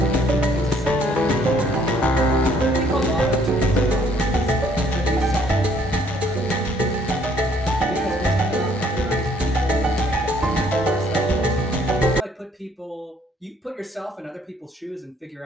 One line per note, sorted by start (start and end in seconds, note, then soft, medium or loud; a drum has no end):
0.00 0.11 B1 medium
0.00 0.24 G3 medium
0.00 0.24 G4 medium
0.00 0.24 B4 medium
0.00 maracas soft
0.14 0.81 B1 medium
0.14 high bongo medium
0.14 low bongo medium
0.14 high conga medium
0.14 high timbale medium
0.14 low timbale medium
0.14 short guiro medium
0.14 maracas medium
0.28 0.52 D3 medium
0.28 0.52 D4 medium
0.28 0.53 D5 medium
0.28 high conga medium
0.28 high timbale medium
0.28 short guiro medium
0.28 maracas soft
0.43 high bongo medium
0.43 high conga soft
0.43 high timbale medium
0.43 long guiro medium
0.43 claves medium
0.43 maracas medium
0.58 0.81 F3 medium
0.58 0.81 F4 medium
0.58 0.82 A4 medium
0.58 high conga soft
0.58 maracas soft
0.72 high bongo medium
0.72 high conga medium
0.72 high timbale medium
0.72 low timbale medium
0.72 short guiro medium
0.72 maracas medium
0.86 1.27 E2 medium
0.86 1.10 D3 medium
0.86 1.03 A3 medium
0.86 1.10 D4 medium
0.86 1.10 D5 medium
0.86 high bongo soft
0.86 high timbale medium
0.86 short guiro medium
0.86 claves medium
0.86 maracas soft
1.01 1.15 G#3 loud
1.01 high bongo medium
1.01 high conga soft
1.01 long guiro medium
1.01 maracas medium
1.15 1.32 E3 loud
1.15 1.39 G#3 medium
1.15 1.40 G#4 medium
1.15 1.40 B4 medium
1.15 high bongo soft
1.15 high conga soft
1.15 high timbale medium
1.15 maracas soft
1.29 1.97 A1 medium
1.29 1.47 B2 medium
1.29 high bongo medium
1.29 low bongo medium
1.29 high conga medium
1.29 high timbale medium
1.29 low timbale medium
1.29 short guiro medium
1.29 claves medium
1.29 maracas medium
1.44 1.62 G#2 medium
1.44 1.57 C3 medium
1.44 1.57 C4 medium
1.44 1.57 C5 medium
1.44 high bongo soft
1.44 high conga medium
1.44 short guiro medium
1.44 maracas soft
1.59 1.76 G2 medium
1.59 1.71 C3 medium
1.59 1.72 C4 medium
1.59 1.72 C5 medium
1.59 high bongo medium
1.59 high conga soft
1.59 long guiro medium
1.59 maracas medium
1.74 1.90 A2 medium
1.74 1.98 E3 medium
1.74 1.98 E4 medium
1.74 1.98 G4 medium
1.74 high conga soft
1.74 high timbale medium
1.74 maracas soft
1.88 2.01 A#2 medium
1.88 high bongo medium
1.88 high conga medium
1.88 high timbale medium
1.88 low timbale medium
1.88 short guiro medium
1.88 claves medium
1.88 maracas medium
2.02 2.43 C2 medium
2.02 2.70 C3 loud
2.02 2.15 E3 medium
2.02 2.15 E4 medium
2.02 2.15 G4 medium
2.02 short guiro medium
2.02 maracas soft
2.16 2.29 C3 medium
2.16 2.29 C4 medium
2.16 2.30 C5 medium
2.16 high bongo medium
2.16 high conga soft
2.16 low conga medium
2.16 high timbale medium
2.16 long guiro medium
2.16 claves medium
2.16 maracas medium
2.31 2.55 E3 medium
2.31 2.55 E4 medium
2.31 2.56 G4 medium
2.31 high conga soft
2.31 maracas soft
2.45 3.12 D2 loud
2.45 high bongo medium
2.45 low bongo medium
2.45 high conga medium
2.45 high timbale medium
2.45 low timbale medium
2.45 short guiro medium
2.45 maracas medium
2.60 2.84 C3 medium
2.60 2.84 C4 medium
2.60 2.84 C5 medium
2.60 high timbale medium
2.60 short guiro medium
2.60 maracas soft
2.74 high bongo medium
2.74 high conga soft
2.74 high timbale medium
2.74 long guiro medium
2.74 claves medium
2.74 maracas medium
2.89 3.13 F#3 medium
2.89 3.13 F#4 medium
2.89 3.13 A4 medium
2.89 high conga soft
2.89 high timbale medium
2.89 maracas soft
3.02 high bongo medium
3.02 high conga medium
3.02 short guiro medium
3.02 maracas medium
3.18 3.58 A1 loud
3.18 3.42 C3 medium
3.18 3.42 C4 medium
3.18 3.42 C5 medium
3.18 high bongo soft
3.18 short guiro medium
3.18 claves medium
3.18 maracas soft
3.32 high bongo loud
3.32 high conga soft
3.32 long guiro medium
3.32 maracas medium
3.47 3.71 F#3 medium
3.47 3.71 F#4 medium
3.47 3.71 A4 medium
3.47 high conga soft
3.47 low timbale medium
3.47 maracas soft
3.61 4.28 G1 loud
3.61 low bongo medium
3.61 high conga medium
3.61 low timbale medium
3.61 short guiro medium
3.61 claves medium
3.61 maracas medium
3.76 3.88 B2 medium
3.76 3.88 B3 medium
3.76 3.88 B4 medium
3.76 low bongo loud
3.76 low timbale medium
3.76 short guiro medium
3.76 maracas soft
3.90 4.31 F#3 medium
3.90 4.32 A3 soft
3.90 4.32 B3 medium
3.90 cowbell loud
3.90 high conga soft
3.90 low agogo medium
3.90 long guiro medium
3.90 maracas medium
4.06 high conga soft
4.06 maracas soft
4.20 cowbell medium
4.20 high conga loud
4.20 low timbale medium
4.20 low agogo loud
4.20 short guiro medium
4.20 claves medium
4.20 maracas medium
4.34 4.74 D2 loud
4.34 4.47 F#3 soft
4.34 4.47 A3 soft
4.34 4.47 B3 medium
4.34 4.48 F#5 medium
4.34 cowbell medium
4.34 short guiro medium
4.34 maracas soft
4.48 4.62 E5 medium
4.48 cowbell loud
4.48 high conga soft
4.48 low conga medium
4.48 low agogo loud
4.48 long guiro medium
4.48 claves medium
4.48 maracas medium
4.62 4.89 D5 medium
4.62 high conga soft
4.62 low agogo medium
4.62 maracas soft
4.77 5.44 C2 medium
4.77 cowbell medium
4.77 high conga medium
4.77 low timbale medium
4.77 short guiro medium
4.77 maracas medium
4.92 cowbell medium
4.92 low agogo medium
4.92 short guiro medium
4.92 maracas soft
5.06 5.25 E3 medium
5.06 5.26 A3 soft
5.06 5.26 D4 medium
5.06 cowbell loud
5.06 high conga soft
5.06 low agogo loud
5.06 long guiro medium
5.06 claves medium
5.06 maracas medium
5.17 5.19 F#5 medium
5.17 high conga soft
5.21 5.35 G5 loud
5.21 low agogo medium
5.21 maracas soft
5.34 5.49 F#5 medium
5.34 cowbell medium
5.34 high conga medium
5.34 low timbale medium
5.34 short guiro medium
5.34 maracas medium
5.49 5.76 G2 medium
5.49 5.62 E3 medium
5.49 5.63 A3 soft
5.49 5.63 D4 medium
5.49 5.77 E5 medium
5.49 cowbell medium
5.49 low agogo loud
5.49 short guiro medium
5.49 claves medium
5.49 maracas soft
5.64 cowbell loud
5.64 high conga soft
5.64 long guiro medium
5.64 maracas medium
5.78 5.92 F#2 medium
5.78 high conga soft
5.78 low agogo medium
5.78 maracas soft
5.93 6.60 G2 medium
5.93 cowbell medium
5.93 high conga medium
5.93 low timbale medium
5.93 low agogo loud
5.93 short guiro medium
5.93 claves medium
5.93 maracas medium
6.08 cowbell medium
6.08 short guiro medium
6.08 maracas soft
6.21 cowbell loud
6.21 high conga soft
6.21 low agogo medium
6.21 long guiro medium
6.21 maracas medium
6.35 6.78 F#3 medium
6.35 6.78 A3 medium
6.35 6.78 B3 medium
6.35 high conga soft
6.35 maracas soft
6.50 cowbell medium
6.50 high conga loud
6.50 low timbale medium
6.50 low agogo loud
6.50 short guiro medium
6.50 claves medium
6.50 maracas medium
6.65 7.06 D2 medium
6.65 cowbell medium
6.65 short guiro medium
6.65 maracas soft
6.79 6.93 F#3 medium
6.79 6.93 A3 soft
6.79 6.93 B3 medium
6.79 cowbell loud
6.79 high conga soft
6.79 low conga medium
6.79 low agogo loud
6.79 long guiro medium
6.79 claves medium
6.79 maracas medium
6.94 high conga soft
6.94 low agogo medium
6.94 maracas soft
7.08 7.76 C2 medium
7.08 7.24 F#5 medium
7.08 cowbell medium
7.08 high conga medium
7.08 low timbale medium
7.08 short guiro medium
7.08 maracas medium
7.23 7.38 D#5 medium
7.23 cowbell medium
7.23 low agogo medium
7.23 short guiro medium
7.23 maracas soft
7.37 7.65 E5 medium
7.37 cowbell loud
7.37 high conga soft
7.37 low agogo loud
7.37 long guiro medium
7.37 claves medium
7.37 maracas medium
7.52 high conga soft
7.52 low agogo medium
7.52 maracas soft
7.66 7.81 A5 loud
7.66 cowbell medium
7.66 high conga medium
7.66 low timbale medium
7.66 short guiro medium
7.66 maracas medium
7.80 8.21 E2 medium
7.80 8.50 E3 medium
7.80 8.50 A3 soft
7.80 8.50 D4 medium
7.80 7.95 F#5 loud
7.80 cowbell medium
7.80 low agogo loud
7.80 short guiro medium
7.80 claves medium
7.80 maracas soft
7.95 8.10 G5 medium
7.95 cowbell loud
7.95 high conga soft
7.95 long guiro medium
7.95 maracas medium
8.10 8.24 C5 medium
8.10 high conga soft
8.10 low agogo medium
8.10 maracas soft
8.24 8.92 G2 medium
8.24 8.39 E5 medium
8.24 cowbell medium
8.24 high conga medium
8.24 low timbale medium
8.24 low agogo loud
8.24 short guiro medium
8.24 claves medium
8.24 maracas medium
8.39 8.66 F#5 medium
8.39 cowbell medium
8.39 short guiro medium
8.39 maracas soft
8.53 8.73 F#3 medium
8.53 8.73 A3 medium
8.53 8.73 B3 medium
8.53 cowbell loud
8.53 high conga soft
8.53 low agogo medium
8.53 long guiro medium
8.53 maracas medium
8.68 high conga soft
8.68 maracas soft
8.82 cowbell medium
8.82 high conga medium
8.82 low timbale medium
8.82 low agogo loud
8.82 short guiro medium
8.82 claves medium
8.82 maracas medium
8.97 9.38 D2 medium
8.97 9.10 F#3 soft
8.97 9.10 A3 soft
8.97 9.11 B3 medium
8.97 cowbell medium
8.97 short guiro medium
8.97 maracas soft
9.11 cowbell loud
9.11 high conga soft
9.11 low conga medium
9.11 low agogo loud
9.11 long guiro medium
9.11 claves medium
9.11 maracas medium
9.26 high conga soft
9.26 low conga medium
9.26 low agogo medium
9.26 maracas soft
9.40 10.07 C2 medium
9.40 cowbell medium
9.40 high conga medium
9.40 low timbale medium
9.40 short guiro medium
9.40 maracas medium
9.55 9.70 F#5 medium
9.55 cowbell medium
9.55 low agogo medium
9.55 short guiro medium
9.55 maracas soft
9.69 9.89 E3 medium
9.69 9.89 A3 medium
9.69 9.89 D4 medium
9.69 9.84 E5 medium
9.69 cowbell loud
9.69 high conga soft
9.69 low agogo loud
9.69 long guiro medium
9.69 claves medium
9.69 maracas medium
9.83 9.98 F#5 loud
9.83 high conga soft
9.83 low agogo medium
9.83 maracas soft
9.98 10.13 G5 medium
9.98 cowbell medium
9.98 high conga medium
9.98 low timbale medium
9.98 short guiro medium
9.98 maracas medium
10.13 10.40 E2 medium
10.13 10.28 G#5 medium
10.13 cowbell medium
10.13 low agogo loud
10.13 short guiro medium
10.13 claves medium
10.13 maracas soft
10.28 10.42 A5 medium
10.28 cowbell loud
10.28 high conga soft
10.28 long guiro medium
10.28 maracas medium
10.42 10.56 F#2 medium
10.42 10.55 E3 medium
10.42 10.55 A3 soft
10.42 10.56 D4 medium
10.42 10.51 C6 loud
10.42 high conga soft
10.42 low agogo medium
10.42 maracas soft
10.56 11.24 G2 medium
10.56 cowbell medium
10.56 high conga medium
10.56 low timbale medium
10.56 low agogo loud
10.56 short guiro medium
10.56 claves medium
10.56 maracas medium
10.71 10.86 E4 medium
10.71 10.86 A4 medium
10.71 10.86 C5 medium
10.71 10.86 E5 medium
10.71 cowbell medium
10.71 short guiro medium
10.71 maracas soft
10.86 11.13 F#4 medium
10.86 11.13 B4 medium
10.86 11.13 D5 medium
10.86 11.13 F#5 medium
10.86 cowbell loud
10.86 high conga soft
10.86 low agogo medium
10.86 long guiro medium
10.86 maracas medium
11.00 high conga soft
11.00 maracas soft
11.15 11.42 F#4 medium
11.15 11.42 B4 medium
11.15 11.42 D5 medium
11.15 11.42 F#5 medium
11.15 cowbell medium
11.15 high conga loud
11.15 low timbale medium
11.15 low agogo loud
11.15 short guiro medium
11.15 claves medium
11.15 maracas medium
11.29 11.70 D2 medium
11.29 11.98 F#3 medium
11.29 11.99 A3 medium
11.29 11.99 B3 medium
11.29 cowbell medium
11.29 short guiro medium
11.29 maracas soft
11.43 cowbell loud
11.43 high conga soft
11.43 low conga medium
11.43 low agogo loud
11.43 long guiro medium
11.43 claves medium
11.43 maracas medium
11.58 high conga soft
11.58 low conga medium
11.58 low agogo medium
11.58 maracas soft
11.72 12.00 C2 medium
11.72 cowbell medium
11.72 high conga medium
11.72 low timbale medium
11.72 short guiro medium
11.72 maracas medium
11.87 12.02 F#4 medium
11.87 12.02 B4 medium
11.87 12.02 D5 medium
11.87 12.02 F#5 medium
11.87 cowbell medium
11.87 low agogo medium
11.87 short guiro medium
11.87 maracas soft
12.01 12.13 C2 medium
12.01 12.12 G4 medium
12.01 12.12 A4 loud
12.01 12.12 C5 medium
12.01 cowbell loud
12.01 low conga loud
12.01 high timbale loud
12.01 long guiro loud
12.01 claves loud
12.01 maracas medium
12.16 12.20 C2 loud
12.16 low conga loud
12.16 high timbale loud
12.16 claves loud
12.16 maracas loud